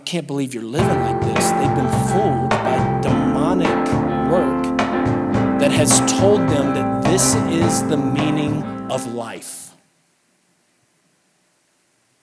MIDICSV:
0, 0, Header, 1, 5, 480
1, 0, Start_track
1, 0, Key_signature, 0, "minor"
1, 0, Tempo, 570342
1, 666, Time_signature, 4, 2, 24, 8
1, 8977, End_track
2, 0, Start_track
2, 0, Title_t, "Clean electric guitar"
2, 0, Program_c, 0, 27
2, 663, Note_on_c, 0, 53, 57
2, 673, Note_on_c, 0, 57, 51
2, 682, Note_on_c, 0, 64, 61
2, 690, Note_on_c, 0, 67, 62
2, 1137, Note_off_c, 0, 53, 0
2, 1141, Note_on_c, 0, 53, 80
2, 1144, Note_off_c, 0, 57, 0
2, 1146, Note_off_c, 0, 64, 0
2, 1147, Note_on_c, 0, 57, 72
2, 1149, Note_off_c, 0, 67, 0
2, 1156, Note_on_c, 0, 64, 85
2, 1159, Note_on_c, 0, 67, 82
2, 1489, Note_off_c, 0, 67, 0
2, 1499, Note_on_c, 0, 67, 52
2, 1502, Note_off_c, 0, 53, 0
2, 1505, Note_off_c, 0, 57, 0
2, 1510, Note_off_c, 0, 64, 0
2, 1518, Note_on_c, 0, 64, 45
2, 1524, Note_on_c, 0, 57, 47
2, 1727, Note_off_c, 0, 67, 0
2, 1737, Note_on_c, 0, 67, 52
2, 1743, Note_off_c, 0, 64, 0
2, 1753, Note_on_c, 0, 64, 52
2, 1754, Note_off_c, 0, 57, 0
2, 1764, Note_on_c, 0, 57, 44
2, 2216, Note_off_c, 0, 67, 0
2, 2217, Note_off_c, 0, 64, 0
2, 2226, Note_on_c, 0, 67, 69
2, 2227, Note_on_c, 0, 64, 60
2, 2233, Note_off_c, 0, 57, 0
2, 2236, Note_on_c, 0, 57, 63
2, 2242, Note_on_c, 0, 53, 58
2, 2572, Note_off_c, 0, 53, 0
2, 2575, Note_on_c, 0, 50, 52
2, 2581, Note_off_c, 0, 57, 0
2, 2584, Note_off_c, 0, 64, 0
2, 2584, Note_off_c, 0, 67, 0
2, 2591, Note_on_c, 0, 57, 60
2, 2596, Note_on_c, 0, 60, 57
2, 2609, Note_on_c, 0, 65, 67
2, 3046, Note_off_c, 0, 50, 0
2, 3056, Note_on_c, 0, 50, 80
2, 3066, Note_off_c, 0, 57, 0
2, 3068, Note_off_c, 0, 65, 0
2, 3070, Note_on_c, 0, 57, 72
2, 3076, Note_off_c, 0, 60, 0
2, 3079, Note_on_c, 0, 60, 85
2, 3079, Note_on_c, 0, 65, 87
2, 3409, Note_off_c, 0, 65, 0
2, 3418, Note_off_c, 0, 50, 0
2, 3419, Note_on_c, 0, 65, 51
2, 3425, Note_off_c, 0, 57, 0
2, 3426, Note_off_c, 0, 60, 0
2, 3437, Note_on_c, 0, 60, 48
2, 3451, Note_on_c, 0, 57, 44
2, 3636, Note_off_c, 0, 65, 0
2, 3646, Note_on_c, 0, 65, 53
2, 3652, Note_off_c, 0, 60, 0
2, 3662, Note_on_c, 0, 60, 50
2, 3663, Note_off_c, 0, 57, 0
2, 3673, Note_on_c, 0, 57, 50
2, 4127, Note_off_c, 0, 65, 0
2, 4137, Note_on_c, 0, 65, 70
2, 4139, Note_off_c, 0, 60, 0
2, 4142, Note_on_c, 0, 60, 66
2, 4146, Note_off_c, 0, 57, 0
2, 4149, Note_on_c, 0, 57, 63
2, 4150, Note_on_c, 0, 50, 56
2, 4477, Note_on_c, 0, 45, 58
2, 4485, Note_off_c, 0, 57, 0
2, 4488, Note_on_c, 0, 55, 57
2, 4489, Note_off_c, 0, 60, 0
2, 4498, Note_off_c, 0, 65, 0
2, 4499, Note_on_c, 0, 60, 60
2, 4505, Note_off_c, 0, 50, 0
2, 4505, Note_on_c, 0, 64, 68
2, 4953, Note_off_c, 0, 45, 0
2, 4957, Note_off_c, 0, 55, 0
2, 4957, Note_on_c, 0, 45, 76
2, 4961, Note_on_c, 0, 55, 83
2, 4964, Note_off_c, 0, 60, 0
2, 4968, Note_on_c, 0, 60, 93
2, 4976, Note_off_c, 0, 64, 0
2, 4979, Note_on_c, 0, 64, 87
2, 5310, Note_off_c, 0, 64, 0
2, 5320, Note_on_c, 0, 64, 48
2, 5324, Note_off_c, 0, 60, 0
2, 5328, Note_off_c, 0, 45, 0
2, 5330, Note_off_c, 0, 55, 0
2, 5334, Note_on_c, 0, 60, 49
2, 5349, Note_on_c, 0, 55, 44
2, 5550, Note_off_c, 0, 64, 0
2, 5560, Note_on_c, 0, 64, 52
2, 5566, Note_off_c, 0, 60, 0
2, 5576, Note_on_c, 0, 60, 45
2, 5578, Note_off_c, 0, 55, 0
2, 5588, Note_on_c, 0, 55, 45
2, 6038, Note_off_c, 0, 64, 0
2, 6042, Note_on_c, 0, 64, 68
2, 6046, Note_off_c, 0, 60, 0
2, 6050, Note_on_c, 0, 60, 59
2, 6052, Note_off_c, 0, 55, 0
2, 6055, Note_on_c, 0, 55, 56
2, 6065, Note_on_c, 0, 45, 57
2, 6387, Note_off_c, 0, 45, 0
2, 6394, Note_off_c, 0, 55, 0
2, 6397, Note_on_c, 0, 45, 51
2, 6400, Note_off_c, 0, 60, 0
2, 6405, Note_on_c, 0, 55, 63
2, 6410, Note_off_c, 0, 64, 0
2, 6411, Note_on_c, 0, 60, 59
2, 6422, Note_on_c, 0, 64, 65
2, 6874, Note_off_c, 0, 45, 0
2, 6877, Note_on_c, 0, 45, 75
2, 6878, Note_off_c, 0, 55, 0
2, 6882, Note_on_c, 0, 55, 80
2, 6889, Note_off_c, 0, 60, 0
2, 6893, Note_on_c, 0, 60, 79
2, 6895, Note_off_c, 0, 64, 0
2, 6899, Note_on_c, 0, 64, 79
2, 7235, Note_off_c, 0, 64, 0
2, 7245, Note_on_c, 0, 64, 52
2, 7248, Note_off_c, 0, 45, 0
2, 7251, Note_off_c, 0, 55, 0
2, 7253, Note_off_c, 0, 60, 0
2, 7263, Note_on_c, 0, 60, 48
2, 7272, Note_on_c, 0, 55, 44
2, 7472, Note_off_c, 0, 64, 0
2, 7482, Note_on_c, 0, 64, 56
2, 7490, Note_off_c, 0, 60, 0
2, 7500, Note_off_c, 0, 55, 0
2, 7500, Note_on_c, 0, 60, 55
2, 7510, Note_on_c, 0, 55, 49
2, 7955, Note_off_c, 0, 64, 0
2, 7959, Note_on_c, 0, 64, 59
2, 7963, Note_off_c, 0, 60, 0
2, 7966, Note_on_c, 0, 60, 62
2, 7973, Note_off_c, 0, 55, 0
2, 7976, Note_on_c, 0, 55, 60
2, 7978, Note_on_c, 0, 45, 50
2, 8330, Note_off_c, 0, 64, 0
2, 8334, Note_off_c, 0, 60, 0
2, 8339, Note_off_c, 0, 55, 0
2, 8340, Note_off_c, 0, 45, 0
2, 8977, End_track
3, 0, Start_track
3, 0, Title_t, "Tine electric piano"
3, 0, Program_c, 1, 4
3, 645, Note_on_c, 1, 53, 67
3, 659, Note_on_c, 1, 57, 58
3, 673, Note_on_c, 1, 64, 57
3, 688, Note_on_c, 1, 67, 70
3, 811, Control_c, 1, 64, 127
3, 2539, Note_off_c, 1, 53, 0
3, 2546, Note_off_c, 1, 57, 0
3, 2553, Note_off_c, 1, 64, 0
3, 2558, Note_on_c, 1, 53, 69
3, 2560, Note_off_c, 1, 67, 0
3, 2572, Note_on_c, 1, 60, 58
3, 2586, Note_on_c, 1, 62, 59
3, 2592, Control_c, 1, 64, 0
3, 2599, Note_on_c, 1, 69, 71
3, 2724, Control_c, 1, 64, 127
3, 4454, Note_off_c, 1, 53, 0
3, 4460, Note_off_c, 1, 60, 0
3, 4467, Note_off_c, 1, 62, 0
3, 4474, Note_off_c, 1, 69, 0
3, 4474, Note_on_c, 1, 55, 67
3, 4486, Note_on_c, 1, 59, 52
3, 4503, Note_on_c, 1, 64, 57
3, 4509, Control_c, 1, 64, 0
3, 4515, Note_on_c, 1, 69, 70
3, 4546, Note_on_c, 1, 60, 60
3, 4548, Note_off_c, 1, 59, 0
3, 4655, Control_c, 1, 64, 127
3, 6372, Note_off_c, 1, 55, 0
3, 6387, Note_off_c, 1, 64, 0
3, 6392, Note_off_c, 1, 69, 0
3, 6397, Note_on_c, 1, 55, 69
3, 6399, Note_off_c, 1, 60, 0
3, 6409, Note_on_c, 1, 60, 64
3, 6419, Note_on_c, 1, 64, 61
3, 6435, Note_on_c, 1, 69, 74
3, 8056, Note_off_c, 1, 55, 0
3, 8062, Note_off_c, 1, 60, 0
3, 8067, Note_off_c, 1, 64, 0
3, 8075, Note_off_c, 1, 69, 0
3, 8091, Note_on_c, 1, 55, 49
3, 8097, Note_on_c, 1, 60, 49
3, 8103, Note_on_c, 1, 64, 50
3, 8113, Note_on_c, 1, 69, 58
3, 8336, Note_off_c, 1, 55, 0
3, 8339, Note_off_c, 1, 60, 0
3, 8342, Note_off_c, 1, 64, 0
3, 8347, Note_off_c, 1, 69, 0
3, 8354, Control_c, 1, 64, 0
3, 8977, End_track
4, 0, Start_track
4, 0, Title_t, "Fingered electric bass"
4, 0, Program_c, 2, 33
4, 662, Note_on_c, 2, 29, 88
4, 951, Note_off_c, 2, 29, 0
4, 1022, Note_on_c, 2, 31, 75
4, 1215, Note_off_c, 2, 31, 0
4, 1380, Note_on_c, 2, 29, 81
4, 1573, Note_off_c, 2, 29, 0
4, 1623, Note_on_c, 2, 36, 88
4, 1815, Note_off_c, 2, 36, 0
4, 1866, Note_on_c, 2, 29, 82
4, 2057, Note_off_c, 2, 29, 0
4, 2105, Note_on_c, 2, 33, 77
4, 2296, Note_off_c, 2, 33, 0
4, 2341, Note_on_c, 2, 36, 82
4, 2533, Note_off_c, 2, 36, 0
4, 2585, Note_on_c, 2, 38, 95
4, 2872, Note_off_c, 2, 38, 0
4, 2941, Note_on_c, 2, 40, 79
4, 3133, Note_off_c, 2, 40, 0
4, 3300, Note_on_c, 2, 38, 81
4, 4225, Note_off_c, 2, 38, 0
4, 4254, Note_on_c, 2, 31, 71
4, 4494, Note_off_c, 2, 31, 0
4, 4494, Note_on_c, 2, 33, 92
4, 4784, Note_off_c, 2, 33, 0
4, 4853, Note_on_c, 2, 35, 90
4, 5047, Note_off_c, 2, 35, 0
4, 5208, Note_on_c, 2, 33, 81
4, 5404, Note_off_c, 2, 33, 0
4, 5453, Note_on_c, 2, 40, 84
4, 5647, Note_off_c, 2, 40, 0
4, 5685, Note_on_c, 2, 33, 81
4, 5882, Note_off_c, 2, 33, 0
4, 5926, Note_on_c, 2, 36, 81
4, 6123, Note_off_c, 2, 36, 0
4, 6164, Note_on_c, 2, 31, 80
4, 6362, Note_off_c, 2, 31, 0
4, 6410, Note_on_c, 2, 33, 91
4, 6702, Note_off_c, 2, 33, 0
4, 6772, Note_on_c, 2, 35, 83
4, 6967, Note_off_c, 2, 35, 0
4, 7131, Note_on_c, 2, 33, 84
4, 8062, Note_off_c, 2, 33, 0
4, 8094, Note_on_c, 2, 31, 89
4, 8289, Note_off_c, 2, 31, 0
4, 8977, End_track
5, 0, Start_track
5, 0, Title_t, "Cajon"
5, 663, Note_on_c, 9, 36, 91
5, 747, Note_off_c, 9, 36, 0
5, 793, Note_on_c, 9, 38, 30
5, 877, Note_off_c, 9, 38, 0
5, 895, Note_on_c, 9, 38, 33
5, 979, Note_off_c, 9, 38, 0
5, 1023, Note_on_c, 9, 36, 73
5, 1107, Note_off_c, 9, 36, 0
5, 1145, Note_on_c, 9, 38, 99
5, 1229, Note_off_c, 9, 38, 0
5, 1381, Note_on_c, 9, 36, 74
5, 1465, Note_off_c, 9, 36, 0
5, 1623, Note_on_c, 9, 36, 84
5, 1707, Note_off_c, 9, 36, 0
5, 1862, Note_on_c, 9, 38, 37
5, 1946, Note_off_c, 9, 38, 0
5, 1979, Note_on_c, 9, 38, 28
5, 2064, Note_off_c, 9, 38, 0
5, 2113, Note_on_c, 9, 38, 105
5, 2198, Note_off_c, 9, 38, 0
5, 2343, Note_on_c, 9, 36, 80
5, 2427, Note_off_c, 9, 36, 0
5, 2467, Note_on_c, 9, 38, 23
5, 2552, Note_off_c, 9, 38, 0
5, 2587, Note_on_c, 9, 36, 82
5, 2671, Note_off_c, 9, 36, 0
5, 2723, Note_on_c, 9, 38, 33
5, 2807, Note_off_c, 9, 38, 0
5, 2825, Note_on_c, 9, 38, 33
5, 2909, Note_off_c, 9, 38, 0
5, 3070, Note_on_c, 9, 38, 97
5, 3154, Note_off_c, 9, 38, 0
5, 3301, Note_on_c, 9, 36, 80
5, 3385, Note_off_c, 9, 36, 0
5, 3544, Note_on_c, 9, 38, 35
5, 3628, Note_off_c, 9, 38, 0
5, 3783, Note_on_c, 9, 38, 40
5, 3867, Note_off_c, 9, 38, 0
5, 3896, Note_on_c, 9, 38, 28
5, 3981, Note_off_c, 9, 38, 0
5, 4030, Note_on_c, 9, 38, 98
5, 4114, Note_off_c, 9, 38, 0
5, 4254, Note_on_c, 9, 36, 78
5, 4338, Note_off_c, 9, 36, 0
5, 4372, Note_on_c, 9, 38, 25
5, 4456, Note_off_c, 9, 38, 0
5, 4495, Note_on_c, 9, 36, 96
5, 4580, Note_off_c, 9, 36, 0
5, 4627, Note_on_c, 9, 38, 30
5, 4711, Note_off_c, 9, 38, 0
5, 4728, Note_on_c, 9, 38, 36
5, 4812, Note_off_c, 9, 38, 0
5, 4852, Note_on_c, 9, 36, 69
5, 4937, Note_off_c, 9, 36, 0
5, 4972, Note_on_c, 9, 38, 98
5, 5056, Note_off_c, 9, 38, 0
5, 5210, Note_on_c, 9, 36, 82
5, 5294, Note_off_c, 9, 36, 0
5, 5452, Note_on_c, 9, 36, 81
5, 5536, Note_off_c, 9, 36, 0
5, 5688, Note_on_c, 9, 38, 40
5, 5772, Note_off_c, 9, 38, 0
5, 5807, Note_on_c, 9, 38, 27
5, 5891, Note_off_c, 9, 38, 0
5, 5935, Note_on_c, 9, 38, 95
5, 6019, Note_off_c, 9, 38, 0
5, 6166, Note_on_c, 9, 36, 77
5, 6250, Note_off_c, 9, 36, 0
5, 6281, Note_on_c, 9, 38, 24
5, 6365, Note_off_c, 9, 38, 0
5, 6408, Note_on_c, 9, 36, 92
5, 6492, Note_off_c, 9, 36, 0
5, 6539, Note_on_c, 9, 38, 32
5, 6623, Note_off_c, 9, 38, 0
5, 6640, Note_on_c, 9, 38, 35
5, 6724, Note_off_c, 9, 38, 0
5, 6889, Note_on_c, 9, 38, 103
5, 6974, Note_off_c, 9, 38, 0
5, 7131, Note_on_c, 9, 36, 78
5, 7215, Note_off_c, 9, 36, 0
5, 7380, Note_on_c, 9, 38, 38
5, 7464, Note_off_c, 9, 38, 0
5, 7618, Note_on_c, 9, 38, 38
5, 7703, Note_off_c, 9, 38, 0
5, 7743, Note_on_c, 9, 38, 27
5, 7827, Note_off_c, 9, 38, 0
5, 7874, Note_on_c, 9, 38, 93
5, 7958, Note_off_c, 9, 38, 0
5, 8096, Note_on_c, 9, 36, 80
5, 8180, Note_off_c, 9, 36, 0
5, 8224, Note_on_c, 9, 38, 26
5, 8308, Note_off_c, 9, 38, 0
5, 8977, End_track
0, 0, End_of_file